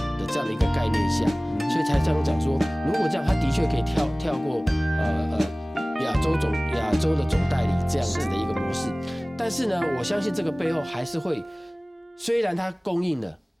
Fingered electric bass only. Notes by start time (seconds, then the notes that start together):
Already playing: A#1
0.61 F1
1.94 D#2
3.28 A#1
4.67 D#2
6.15 D2
6.92 D#2
7.33 F1